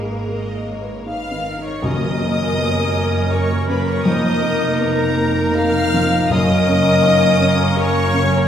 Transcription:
Already playing: double bass section G#1, felt piano G#2 D#4, viola section G#3, cello section A#3, violin section A#4 B4
0.03 felt piano G#4
0.29 felt piano A#4, violin section D#5
0.55 felt piano D#5
0.69 violin section C#5
0.81 felt piano B4
1.06 felt piano D#4, violin section B4 F5 F6, flute section F5
1.31 felt piano D#3
1.47 violin section A#4
1.58 felt piano D#4
1.64 flute section C#5, violin section C#5 C#6
1.82 double bass section F#1, felt piano F#2, timpani F#2, cello section F#2, viola section A#3 A#4, french horn section C#4 A#4, clarinet C#4, oboe A#4, flute section D#5, violin section D#5 D#6, tam-tam
2.20 felt piano A#3
2.56 felt piano B3
2.95 felt piano A#3
3.31 felt piano A#4, violin section C#5 C#6, flute section C#5
3.68 felt piano C#3, flute section B4, violin section B4 B5
3.87 flute section C#5, violin section C#5 C#6
4.04 double bass section F1, cello section F2, felt piano F2, french horn section D#4, clarinet D#4, violin section D#5 D#6, flute section D#5
4.42 felt piano A#3
4.78 felt piano B3, flute section A#4, violin section A#4 A#5
5.17 felt piano A#3
5.55 felt piano A#4, violin section F5 F6, flute section F5
5.94 felt piano F3
6.29 double bass section F#1, cello section F#2, timpani F#2, felt piano F#2, french horn section A#3 C#4, clarinet C#4, viola section C#4 A#4, oboe A#4, flute section D#5, violin section D#5 D#6
6.68 felt piano C#4
7.05 felt piano D#4
7.41 felt piano C#4
7.77 felt piano A#4, flute section C#5, violin section C#5 C#6
8.13 felt piano C#3

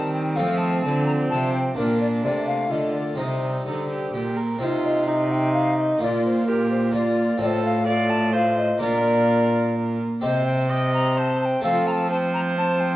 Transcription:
Already playing: harpsichord D#3 C4 G4 D#5, cello D#3, trombone G3, viola C4, recorder A5
0.13 recorder G5
0.36 cello F3, harpsichord F3 A3 C4 F4, trombone A3, viola C4, recorder F5
0.58 recorder A5
0.81 recorder A5
0.85 cello D3, harpsichord D3, trombone F3
1.06 recorder A#5
1.30 cello C3, harpsichord C3, recorder A5
1.53 recorder G5
1.74 cello A#2, harpsichord A#3 D4 F4, trombone A#3, viola D4, recorder A#4
1.79 harpsichord A#2
2.01 recorder D5
2.24 cello C3, harpsichord C3, trombone A3, recorder D5
2.47 recorder F5
2.69 harpsichord D3, cello D3, viola F4, recorder D#5
2.94 recorder D5
3.15 cello C3, harpsichord C3 C4 D#5, trombone G3, viola D#4, recorder C5
3.66 cello D3, harpsichord D3, viola D#4
3.89 viola G4
4.13 harpsichord A#2, cello A#2, viola G4
4.37 viola A#4
4.59 harpsichord C3 C4 D#4, cello C3, trombone D#4, viola F4, recorder C5
4.86 recorder D#5
5.07 viola D#4, trombone D#4, recorder D#5
5.31 recorder G5
5.54 recorder F5
5.79 recorder D#5
5.99 cello A#2, harpsichord A#3 F4, trombone F4, viola F4, recorder D5
6.03 harpsichord A#2
6.26 recorder C5
6.47 trombone F4, viola G4, recorder A#4
6.71 recorder C5
6.92 harpsichord A#3 F4, viola F4, trombone F4, recorder D5
7.38 harpsichord A2 C4 F4, viola A4
7.42 cello A2, trombone F4, recorder D5
7.47 recorder C5
7.65 recorder F5
7.87 trombone F4, viola D5, recorder F5
8.10 recorder A5
8.33 trombone F4, viola C5, recorder F5
8.58 recorder D#5
8.78 harpsichord A#2 A#3 D4 F4, trombone F4, viola A#4
8.83 cello A#2, recorder D5
10.21 cello C3, harpsichord C3 C4 G4, trombone C4, viola C5, recorder D#5
10.46 recorder G5
10.69 trombone C4, viola D#5, recorder G5
10.94 recorder A#5
11.16 viola C5, recorder A5
11.41 recorder A5
11.45 recorder G5
11.61 harpsichord F3 A3 C4 F4, cello F3, trombone C4, viola A4, recorder F5
11.87 recorder A#5
11.92 recorder A5
12.10 trombone C4, viola C5, recorder A5
12.34 recorder A#5
12.58 trombone C4, recorder A5
12.81 recorder G5

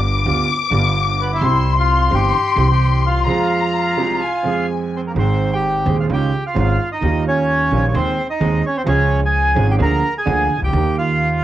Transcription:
Already playing: upright bass G1, grand piano G1 G2 D3 G3 B3 F4, violin section D6
0.26 upright bass D2, grand piano D2 D3 G3 B3 F4
0.70 upright bass G1, grand piano G1 G2 D3 G3 B3 F4
1.20 bandoneon B3 B4
1.32 bandoneon E4 E5
1.40 upright bass C2, grand piano C2 C3 G3 C4, violin section C6
1.44 grand piano G4
1.79 bandoneon F4 F5
2.11 upright bass G1, grand piano G1 G2 E3 G3 C4 G4, bandoneon G5
2.15 bandoneon G4
2.55 upright bass C2, grand piano C2 C3 E3 G3 C4
2.60 grand piano G4
2.72 bandoneon G4 G5
3.06 bandoneon F4 F5
3.25 grand piano F2 F3 G#3 C4, violin section A#5
3.29 grand piano G#4
3.97 grand piano C2 C3 F3 G#3 C4 G#4
4.21 violin section G#5
4.43 grand piano F2 F3 G#3 C4
4.47 grand piano G#4
4.96 bandoneon C4 C5
5.07 bandoneon A#3 A#4
5.14 upright bass G#1, grand piano G#1 G#2 D#3 G#3 C4
5.18 bandoneon C4 C5, grand piano C5
5.53 bandoneon G4 G5
5.86 grand piano D#1 D#2 D#3 G#3 C4 G#4, upright bass D#2
6.00 bandoneon F4 F5
6.09 upright bass C#2, grand piano C#2 C#3 D#3 G#3 C#4 F4, bandoneon G5
6.13 bandoneon G4
6.47 bandoneon F4 F5
6.54 grand piano G#1 G#2 D#3 G#3 C#4 F4, upright bass G#1
6.92 bandoneon D#4 D#5
7.02 upright bass D#2, grand piano D#2 D#3 G3 A#3 F4
7.28 bandoneon C#4 C#5
7.71 upright bass A#1, grand piano A#1 A#2 D#3 G3 A#3 F4
7.88 bandoneon C#5
7.94 grand piano D#2 D#3 G#3 C4 G#4, upright bass D#2, bandoneon C4 C5
8.30 bandoneon D#4 D#5
8.40 grand piano D#2 D#3 G#3 C4 G#4, upright bass D#2
8.66 bandoneon C#4 C#5
8.77 bandoneon C4 C5
8.84 grand piano C#2 C#3 F3 G#3 C#4, upright bass C#2
8.88 bandoneon C#4 C#5, grand piano G#4
9.25 bandoneon G#4 G#5
9.55 grand piano G#1 G#2 F3 G#3 C#4 G#4, upright bass G#1
9.71 bandoneon G4 G5
9.78 grand piano D2 D3 F3 A#3 D4 G#4, upright bass D2, bandoneon A#5
9.83 bandoneon A#4
10.18 bandoneon G#4 G#5
10.26 grand piano D2 D3 F3 A#3 D4 G#4, upright bass D2
10.56 upright bass C2, grand piano C2
10.62 upright bass C#2, grand piano C#2, bandoneon G4 G5
10.68 upright bass D2, grand piano D2
10.73 upright bass D#2, grand piano D#2 D#3 G3 A#3
10.77 grand piano G4
10.99 bandoneon F4 F5

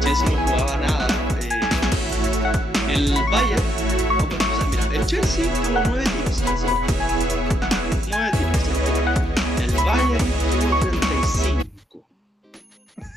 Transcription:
Already playing: 808-style bass B1, supersaw synth B3 E4 G#4 C#5 F#5
0.06 soft synth lead B5, open hi-hat
0.26 808-style bass B1, supersaw synth B3 E4 G#4 C#5 E5, kick, closed hi-hat
0.38 soft synth lead G#5
0.47 soft synth lead G#5, closed hi-hat
0.58 kick, closed hi-hat
0.68 closed hi-hat
0.88 kick, closed hi-hat
1.00 soft synth lead F#5, snare
1.09 soft synth lead F#5, snare, closed hi-hat
1.30 kick, closed hi-hat
1.41 closed hi-hat
1.50 soft synth lead G#5, closed hi-hat
1.62 snare
1.71 808-style bass B1, supersaw synth B3 E4 G#4 C#5 E5, kick, snare, open hi-hat
1.82 snare
1.92 808-style bass A1, supersaw synth A3 E4 F#4 C#5 E5, kick, closed hi-hat, crash
2.12 closed hi-hat
2.24 closed hi-hat
2.33 closed hi-hat
2.45 soft synth lead F#5
2.54 soft synth lead F#5, kick, closed hi-hat
2.75 snare, closed hi-hat, crash
2.95 kick, closed hi-hat
3.07 808-style bass A1, supersaw synth A3 E4 F#4 C#5 F#5, closed hi-hat
3.16 soft synth lead B5, closed hi-hat
3.27 soft synth lead C#6
3.37 soft synth lead C#6, open hi-hat
3.57 808-style bass A1, supersaw synth A3 E4 F#4 C#5 E5, kick, closed hi-hat, crash
3.78 closed hi-hat
3.89 closed hi-hat
3.99 closed hi-hat
4.10 soft synth lead C#6
4.19 kick, closed hi-hat
4.31 snare
4.40 soft synth lead C#6, snare, closed hi-hat, crash
4.61 kick, closed hi-hat
4.72 808-style bass A1, supersaw synth A3 E4 F#4 C#5 F#5, closed hi-hat
4.81 closed hi-hat
5.02 kick, open hi-hat
5.23 808-style bass E1, supersaw synth B3 E4 G#4 C#5 E5, kick, closed hi-hat, crash
5.43 closed hi-hat
5.55 closed hi-hat
5.64 closed hi-hat
5.76 soft synth lead F#5
5.85 kick, closed hi-hat
6.06 snare, closed hi-hat, crash
6.26 kick, closed hi-hat
6.38 808-style bass E1, supersaw synth B3 E4 G#4 C#5 F#5, closed hi-hat
6.47 soft synth lead B5, closed hi-hat
6.68 soft synth lead B5, open hi-hat
6.88 808-style bass E1, supersaw synth B3 E4 G#4 C#5 E5, kick, closed hi-hat, crash
7.00 soft synth lead G#5
7.09 soft synth lead G#5, closed hi-hat
7.20 closed hi-hat
7.30 closed hi-hat
7.50 kick, closed hi-hat
7.62 soft synth lead F#5, snare
7.71 soft synth lead F#5, snare, closed hi-hat, crash
7.92 kick, closed hi-hat
8.03 closed hi-hat
8.12 soft synth lead G#5, closed hi-hat
8.33 808-style bass E2, supersaw synth B3 E4 G#4 C#5 E5, kick, open hi-hat
8.54 808-style bass C#2, supersaw synth B3 E4 G#4 C#5 D#5, kick, closed hi-hat, crash
8.75 closed hi-hat
8.86 closed hi-hat
8.95 closed hi-hat
9.07 soft synth lead F#5
9.16 soft synth lead F#5, kick, closed hi-hat
9.37 snare, closed hi-hat, crash
9.57 kick, closed hi-hat
9.69 808-style bass C#2, supersaw synth B3 E4 G#4 C#5 E5, closed hi-hat
9.78 soft synth lead B5, closed hi-hat
9.89 soft synth lead C#6
9.99 soft synth lead C#6, open hi-hat
10.19 808-style bass C#2, supersaw synth B3 E4 G#4 C#5 D#5, kick, closed hi-hat, crash
10.40 closed hi-hat
10.52 closed hi-hat
10.61 closed hi-hat
10.72 soft synth lead C#6
10.81 kick, closed hi-hat
10.93 snare
11.02 soft synth lead C#6, snare, closed hi-hat, crash
11.23 kick, closed hi-hat
11.34 808-style bass C#2, supersaw synth B3 E4 G#4 C#5 E5, closed hi-hat
11.43 closed hi-hat

